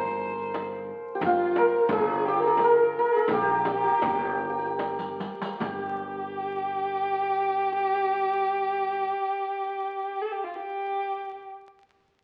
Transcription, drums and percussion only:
0.04 riq soft
0.04 tombak ka soft
0.38 riq soft
0.54 riq soft
0.54 tombak tek medium
0.54 frame drum medium
0.89 tombak ka soft
1.22 riq medium
1.22 frame drum medium
1.22 tombak dum medium
1.56 riq soft
1.56 tombak tek medium
1.56 frame drum medium
1.89 riq medium
1.89 frame drum loud
1.89 tombak dum medium
2.08 tombak ka soft
2.43 riq soft
2.57 riq soft
2.57 tombak tek medium
2.57 frame drum medium
2.94 tombak ka soft
3.28 riq medium
3.28 frame drum medium
3.28 tombak dum medium
3.65 riq medium
3.65 tombak tek medium
3.65 frame drum medium
4.01 riq medium
4.01 tombak dum medium
4.01 frame drum loud
4.21 riq soft
4.59 riq soft
4.59 tombak ka soft
4.79 riq medium
4.79 tombak tek medium
4.79 frame drum medium
4.99 riq medium
5.20 riq medium
5.20 tombak ka soft
5.42 riq loud
5.61 riq medium
5.61 tombak dum medium
5.61 frame drum medium

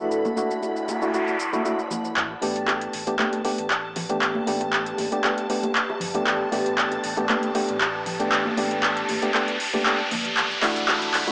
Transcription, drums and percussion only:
0.11 shaker soft
0.25 high bongo medium
0.25 high conga medium
0.25 shaker soft
0.37 shaker medium
0.51 shaker soft
0.62 high bongo medium
0.62 shaker soft
0.76 shaker soft
0.88 high bongo medium
0.88 high conga medium
0.88 shaker medium
1.02 shaker soft
1.14 shaker soft
1.27 high bongo soft
1.27 shaker soft
1.40 shaker medium
1.53 high bongo medium
1.53 high conga medium
1.53 shaker soft
1.65 shaker soft
1.79 shaker soft
1.91 high bongo medium
1.91 high conga medium
1.91 low conga medium
1.91 shaker medium
2.05 shaker soft
2.16 clap soft
2.42 open hi-hat loud
2.42 high bongo medium
2.56 closed hi-hat medium
2.68 clap soft
2.68 high bongo medium
2.81 closed hi-hat medium
2.93 open hi-hat loud
3.07 closed hi-hat medium
3.07 high bongo medium
3.19 clap soft
3.19 high conga medium
3.33 closed hi-hat medium
3.33 high bongo medium
3.45 open hi-hat loud
3.58 closed hi-hat medium
3.70 clap soft
3.70 high bongo medium
3.96 open hi-hat loud
3.96 high bongo medium
3.96 low conga medium
4.10 closed hi-hat medium
4.22 clap medium
4.35 high bongo medium
4.35 high conga loud
4.47 open hi-hat loud
4.60 closed hi-hat medium
4.60 high bongo medium
4.73 clap medium
4.86 closed hi-hat medium
4.98 open hi-hat loud
4.98 high bongo soft
4.98 high conga medium
5.12 closed hi-hat medium
5.24 clap medium
5.24 high bongo medium
5.38 closed hi-hat medium
5.50 open hi-hat loud
5.63 closed hi-hat medium
5.63 high bongo soft
5.63 high conga medium
5.75 clap medium
5.90 high bongo medium
6.00 open hi-hat loud
6.00 low conga medium
6.15 closed hi-hat medium
6.26 clap medium
6.26 high bongo medium
6.52 open hi-hat loud
6.52 high bongo medium
6.66 closed hi-hat medium
6.78 clap medium
6.92 closed hi-hat soft
6.92 high bongo medium
7.04 open hi-hat loud
7.17 closed hi-hat medium
7.17 high bongo medium
7.29 clap medium
7.29 high conga medium
7.43 closed hi-hat medium
7.55 open hi-hat loud
7.55 high bongo medium
7.68 closed hi-hat medium
7.80 clap medium
7.80 high bongo medium
8.06 open hi-hat loud
8.06 low conga medium
8.20 closed hi-hat medium
8.20 high bongo soft
8.32 clap medium
8.46 high bongo medium
8.46 high conga medium
8.57 open hi-hat loud
8.71 closed hi-hat medium
8.83 clap medium
8.83 high bongo medium
8.97 closed hi-hat medium
9.09 open hi-hat loud
9.09 high bongo medium
9.09 high conga medium
9.22 closed hi-hat medium
9.34 clap medium
9.48 closed hi-hat medium
9.48 high bongo soft
9.60 open hi-hat loud
9.74 open hi-hat medium
9.74 high bongo medium
9.74 high conga medium
9.86 clap medium
10.11 open hi-hat loud
10.11 high bongo soft
10.11 high conga medium
10.11 low conga medium
10.25 closed hi-hat medium
10.37 clap medium
10.37 shaker soft
10.51 shaker soft
10.62 clap medium
10.62 open hi-hat loud
10.62 high bongo soft
10.62 shaker medium
10.76 closed hi-hat medium
10.76 shaker soft
10.88 clap medium
10.88 high bongo medium
10.88 shaker soft
11.02 closed hi-hat medium
11.02 shaker soft
11.14 clap medium
11.14 open hi-hat loud
11.14 shaker medium
11.28 closed hi-hat medium
11.28 high bongo medium
11.28 shaker soft

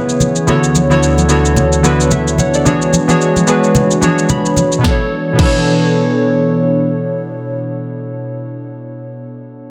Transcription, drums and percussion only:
0.09 shaker medium
0.20 high conga medium
0.20 low conga medium
0.20 shaker medium
0.36 shaker medium
0.48 low conga medium
0.48 shaker medium
0.64 shaker medium
0.75 high conga medium
0.75 shaker medium
0.91 high conga medium
0.91 shaker soft
1.03 shaker medium
1.18 high conga medium
1.18 shaker soft
1.29 shaker medium
1.45 shaker soft
1.56 low conga medium
1.56 shaker medium
1.73 shaker soft
1.84 high conga medium
1.84 shaker medium
2.01 shaker medium
2.11 high conga medium
2.11 low conga medium
2.11 shaker medium
2.28 shaker medium
2.38 high conga medium
2.38 low conga medium
2.38 shaker medium
2.54 shaker medium
2.66 low conga medium
2.66 shaker medium
2.82 shaker medium
2.93 high conga medium
2.93 shaker medium
3.09 high conga medium
3.09 shaker soft
3.21 shaker medium
3.36 high conga medium
3.36 shaker soft
3.48 shaker medium
3.64 shaker soft
3.75 low conga medium
3.75 shaker medium
3.91 shaker soft
4.02 high conga medium
4.02 shaker medium
4.19 shaker medium
4.29 high conga medium
4.29 low conga medium
4.29 shaker medium
4.46 shaker medium
4.57 high conga medium
4.57 low conga medium
4.57 shaker medium
4.72 shaker medium
4.84 kick loud
4.84 snare medium
4.84 high conga medium
5.39 kick loud
5.39 crash medium
5.39 high conga medium

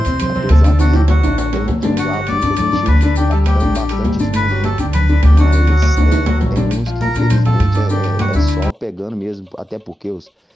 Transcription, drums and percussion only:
0.05 high conga soft
0.05 high timbale medium
0.05 maracas medium
0.19 high conga soft
0.19 low conga medium
0.19 high timbale loud
0.19 maracas medium
0.34 high conga soft
0.34 low conga medium
0.34 maracas soft
0.49 high conga medium
0.49 high timbale medium
0.49 low timbale medium
0.49 maracas soft
0.64 high timbale medium
0.64 maracas medium
0.79 high conga soft
0.79 high timbale medium
0.79 maracas medium
0.93 high conga soft
0.93 high timbale medium
0.93 maracas soft
1.08 high conga medium
1.08 low timbale loud
1.08 maracas soft
1.23 high conga soft
1.23 high timbale medium
1.23 maracas medium
1.38 high conga soft
1.38 low timbale medium
1.38 maracas medium
1.53 high conga soft
1.53 low timbale medium
1.53 maracas soft
1.68 high conga medium
1.68 low timbale medium
1.68 maracas soft
1.83 high conga medium
1.83 low timbale medium
1.83 maracas medium
1.97 high conga soft
1.97 high timbale medium
1.97 maracas medium
2.12 high conga soft
2.12 maracas soft
2.27 high conga medium
2.27 high timbale medium
2.27 low timbale medium
2.27 maracas soft
2.42 high timbale medium
2.42 maracas medium
2.56 high conga soft
2.56 low conga medium
2.56 high timbale medium
2.56 maracas medium
2.71 high conga soft
2.71 low conga medium
2.71 maracas soft
2.86 high conga medium
2.86 high timbale medium
2.86 low timbale medium
2.86 maracas soft
3.01 high timbale medium
3.01 maracas medium
3.16 high conga soft
3.16 maracas medium
3.31 high conga soft
3.31 high timbale medium
3.31 maracas soft
3.46 high conga medium
3.46 high timbale medium
3.46 low timbale medium
3.46 maracas soft
3.60 high conga soft
3.60 maracas medium
3.75 high conga soft
3.75 high timbale medium
3.75 maracas medium
3.89 high conga soft
3.89 high timbale medium
3.89 maracas soft
4.04 high conga medium
4.04 low timbale medium
4.04 maracas soft
4.19 high conga medium
4.19 maracas medium
4.34 high conga soft
4.34 high timbale medium
4.34 maracas medium
4.49 high conga soft
4.49 maracas soft
4.64 high conga medium
4.64 high timbale medium
4.64 low timbale medium
4.64 maracas soft
4.78 high conga soft
4.78 high timbale medium
4.78 maracas medium
4.93 high conga soft
4.93 low conga medium
4.93 high timbale medium
4.93 maracas medium
5.08 maracas soft
5.23 high conga medium
5.23 high timbale medium
5.23 low timbale medium
5.23 maracas soft
5.37 high timbale medium
5.37 maracas medium
5.53 high conga soft
5.53 maracas medium
5.67 high conga soft
5.67 high timbale medium
5.67 maracas soft
5.82 high conga medium
5.82 high timbale medium
5.82 low timbale medium
5.82 maracas soft
5.97 high conga medium
5.97 high timbale medium
5.97 maracas medium
6.12 high conga medium
6.12 high timbale medium
6.12 maracas medium
6.26 high conga medium
6.26 low timbale loud
6.26 maracas soft
6.41 low conga medium
6.41 low timbale medium
6.41 maracas soft
6.56 low conga medium
6.56 low timbale medium
6.56 maracas medium
6.71 high conga soft
6.71 high timbale medium
6.71 maracas medium
6.86 high conga soft
6.86 high timbale medium
6.86 maracas soft
7.01 high conga medium
7.01 maracas soft
7.15 high conga soft
7.15 high timbale medium
7.15 maracas medium
7.30 high conga soft
7.30 low conga medium
7.30 high timbale loud
7.30 maracas medium
7.45 high conga soft
7.45 low conga medium
7.45 high timbale medium
7.45 maracas soft
7.60 high conga soft
7.60 high timbale medium
7.60 maracas soft
7.74 high timbale medium
7.74 maracas medium
7.89 high conga soft
7.89 maracas medium
8.04 high conga soft
8.04 high timbale medium
8.04 maracas soft
8.19 high conga loud
8.19 high timbale medium
8.19 maracas soft
8.33 high conga soft
8.33 maracas medium
8.48 high conga soft
8.48 high timbale medium
8.48 maracas medium
8.62 high conga soft
8.62 high timbale medium
8.62 maracas soft

